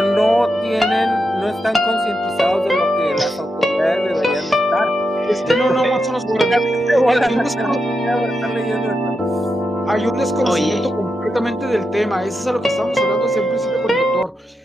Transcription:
Already playing: tonewheel organ G2 B3 D4 E4 F4 A4, electric slide guitar D5
0.82 electric slide guitar G5
1.72 tonewheel organ G3 B3 D4 F4 G4 A4, electric slide guitar F5
2.39 electric slide guitar C#5
2.70 electric slide guitar D5
3.13 electric slide guitar C5
3.63 electric slide guitar C#5
4.25 electric slide guitar B4
4.52 electric slide guitar D5
5.44 tonewheel organ C3 A#3 D4 E4 G4 A5
5.50 electric slide guitar C5
6.41 electric slide guitar A#4
9.19 tonewheel organ G2 B3 D4 E4 F4 A4
12.65 electric slide guitar C#5
12.93 tonewheel organ C3 A#3 D4 E4 G4 A4, electric slide guitar C5
13.89 electric slide guitar C5

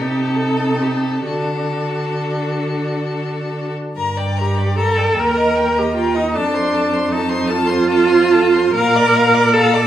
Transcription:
Already playing: cello C3, viola D#4, violin G4 A4
0.36 violin A4
0.82 violin G4
1.26 cello D3, viola D4, violin F#4 A4
3.96 cello G2, violin A#4 A#5
4.17 violin D5 G5
4.36 viola G4, violin A#4 A#5
4.55 violin D5 G5
4.75 viola A4, violin A#4 A#5
4.96 violin D5 G5
5.16 cello D#2, violin A#4 G5, viola A#4
5.34 violin D#5 A#5
5.56 violin A#4 G5
5.75 viola G4, violin D#5 A#5
5.95 viola F4, violin A#4 G5
6.14 viola D#4, violin D#5 A#5
6.34 cello F2, viola D4, violin A4 A5
6.54 violin C5 C6
6.73 violin A4 A5
6.92 violin C5 C6
7.11 viola D#4, violin A4 A5
7.29 violin C5 C6
7.48 viola F4, violin A4 A5
7.67 violin C5 C6
7.89 violin A4 A5
8.08 violin C5 C6
8.31 violin A4 A5
8.54 violin C5 C6
8.74 cello A#2, viola A#4, violin F5 A#5
8.95 violin D5 D6
9.14 violin F5 A#5
9.34 violin D5 D6
9.53 viola A4, violin F5 A#5
9.74 violin D5 D6

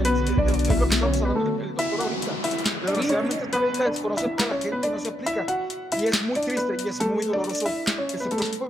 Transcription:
Already playing: 808-style bass B1, ambient pad D3 B3 F#4
0.05 grand piano B3 B4, closed hi-hat
0.27 closed hi-hat
0.38 808-style bass B1, grand piano D4 D5, kick
0.48 closed hi-hat
0.54 closed hi-hat
0.59 closed hi-hat
0.65 closed hi-hat
0.70 808-style bass B1, grand piano E4 E5, kick, open hi-hat
0.92 snare, clap, closed hi-hat
1.03 grand piano C#4 C#5
1.14 closed hi-hat
1.25 grand piano B3 B4
1.35 grand piano A3 A4
1.79 grand piano E4 E5, closed hi-hat, downlifter
1.99 grand piano F#4 F#5, closed hi-hat
2.22 closed hi-hat
2.44 grand piano E4 E5, closed hi-hat, open hi-hat
2.51 closed hi-hat
2.58 closed hi-hat
2.66 snare, clap, closed hi-hat
2.87 grand piano D4 D5, closed hi-hat
2.95 closed hi-hat
3.02 closed hi-hat
3.09 grand piano C#4 C#5, closed hi-hat
3.31 closed hi-hat
3.53 grand piano B3 B4, closed hi-hat
3.74 closed hi-hat
3.85 grand piano D4 D5
3.96 closed hi-hat
4.17 grand piano E4 E5, closed hi-hat
4.40 snare, clap, closed hi-hat
4.51 grand piano C#4 C#5
4.61 closed hi-hat
4.72 grand piano B3 B4
4.83 grand piano D4 D5, closed hi-hat
5.05 closed hi-hat
5.26 grand piano E4 E5, closed hi-hat
5.48 grand piano F#4 F#5, closed hi-hat
5.70 closed hi-hat
5.92 grand piano E4 E5, closed hi-hat, open hi-hat
5.99 closed hi-hat
6.06 closed hi-hat
6.13 snare, clap, closed hi-hat
6.35 grand piano D4 D5, closed hi-hat
6.43 closed hi-hat
6.50 closed hi-hat
6.57 grand piano B3 B4, closed hi-hat
6.79 closed hi-hat
7.00 grand piano A3 A4, closed hi-hat
7.22 closed hi-hat
7.33 grand piano D4 D5
7.44 closed hi-hat
7.49 closed hi-hat
7.55 closed hi-hat
7.60 closed hi-hat
7.66 grand piano E4 E5, open hi-hat
7.87 snare, clap, closed hi-hat
7.98 grand piano C#4 C#5
8.09 closed hi-hat
8.20 grand piano B3 B4
8.31 grand piano A3 A4, closed hi-hat
8.38 snare, closed hi-hat
8.45 closed hi-hat
8.53 closed hi-hat

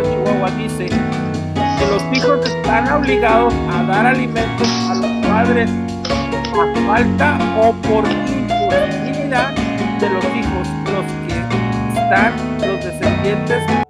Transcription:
Already playing: nylon-string guitar A3 B3 F#4 B4
0.04 upright bass D#2, nylon-string guitar D#3, kick, closed hi-hat
0.26 nylon-string guitar A3 B3 F#4, closed hi-hat
0.47 cross-stick, closed hi-hat
0.69 kick, closed hi-hat
0.90 upright bass F#2, nylon-string guitar D#3 A3 B3 F#4, kick, closed hi-hat
1.12 upright bass F#2, cross-stick, closed hi-hat
1.34 closed hi-hat
1.55 nylon-string guitar B3 C#4 G#4, kick, closed hi-hat
1.60 nylon-string guitar D#5
1.77 upright bass E2, nylon-string guitar E3 C#5, kick, cross-stick, closed hi-hat
1.99 closed hi-hat
2.20 nylon-string guitar B4, closed hi-hat
2.42 nylon-string guitar A#4, kick, closed hi-hat
2.63 upright bass B1, nylon-string guitar B2 B3 C#4 G#4, kick, cross-stick, closed hi-hat
2.85 upright bass B1, closed hi-hat
3.07 nylon-string guitar G#4, closed hi-hat
3.28 nylon-string guitar A#3 C#4 F#4, kick, cross-stick, closed hi-hat
3.50 upright bass D#2, nylon-string guitar D#3, kick, closed hi-hat
3.71 nylon-string guitar A#3 C#4 F#4, closed hi-hat
3.93 nylon-string guitar A#3 C#4 F#4, cross-stick, closed hi-hat
4.15 kick, closed hi-hat
4.36 upright bass A#1, nylon-string guitar A#2 A#3 C#4 F#4, kick, closed hi-hat
4.58 upright bass A#1, nylon-string guitar A#3 C#4 F#4, cross-stick, closed hi-hat
4.80 closed hi-hat
5.02 nylon-string guitar D#5, kick, closed hi-hat
5.23 upright bass F#1, nylon-string guitar F#3 A#3 C#4 F4 C#5, kick, cross-stick, closed hi-hat
5.45 nylon-string guitar A#3 C#4 F4, closed hi-hat
5.67 closed hi-hat
5.88 kick, closed hi-hat
6.10 upright bass C#2, nylon-string guitar C#3 A#3 C#4 F4 C#5, kick, cross-stick, closed hi-hat
6.31 upright bass C#2, nylon-string guitar A#4, closed hi-hat
6.54 nylon-string guitar G#4, closed hi-hat
6.74 nylon-string guitar A#3 C#4 F4 A#4, kick, cross-stick, closed hi-hat
6.96 upright bass F#1, nylon-string guitar F#3, kick, closed hi-hat
7.18 nylon-string guitar A#3 C#4 F4, closed hi-hat
7.39 nylon-string guitar A#3 C#4 F4, cross-stick, closed hi-hat
7.62 kick, closed hi-hat
7.83 upright bass C#2, nylon-string guitar C#3 A#3 C#4 F4, kick, closed hi-hat
8.04 upright bass C#2, nylon-string guitar G#3 D4 F4, cross-stick, closed hi-hat
8.26 upright bass A#1, closed hi-hat
8.48 nylon-string guitar F5, kick, closed hi-hat
8.70 upright bass D#2, nylon-string guitar D#3 G#3 C#4 F#4 D#5, kick, cross-stick, closed hi-hat
8.91 closed hi-hat
9.13 closed hi-hat
9.22 nylon-string guitar C#5
9.35 nylon-string guitar D#5, kick, closed hi-hat
9.56 upright bass A#1, nylon-string guitar A#2 G#3 C#4 F#4, kick, cross-stick, closed hi-hat
9.78 upright bass A#1, nylon-string guitar G#3 C#4 F#4, closed hi-hat
9.99 nylon-string guitar A#4, closed hi-hat
10.21 nylon-string guitar G#3 C#4 F#4 C#5, kick, cross-stick, closed hi-hat
10.42 upright bass D#2, nylon-string guitar D#3, kick, closed hi-hat
10.64 closed hi-hat
10.86 nylon-string guitar G#3 C#4 F#4, cross-stick, closed hi-hat
11.08 kick, closed hi-hat
11.29 upright bass A#1, nylon-string guitar A#2, kick, closed hi-hat
11.50 upright bass A#1, nylon-string guitar G#3 C#4 F#4, cross-stick, closed hi-hat
11.72 upright bass C#2, closed hi-hat
11.94 upright bass D#2, nylon-string guitar F5, kick, closed hi-hat
12.15 upright bass D#2, nylon-string guitar D#3 A3 B3 F#4, kick, cross-stick, closed hi-hat
12.19 nylon-string guitar D#5
12.37 closed hi-hat
12.59 nylon-string guitar D#5, closed hi-hat
12.81 kick, closed hi-hat
13.02 upright bass F#2, nylon-string guitar D#3 A3 B3 F#4 D#5, kick, cross-stick, closed hi-hat
13.24 upright bass F#2, closed hi-hat
13.46 nylon-string guitar A4, closed hi-hat
13.68 nylon-string guitar A3 B3 F#4 G#5, kick, cross-stick, closed hi-hat

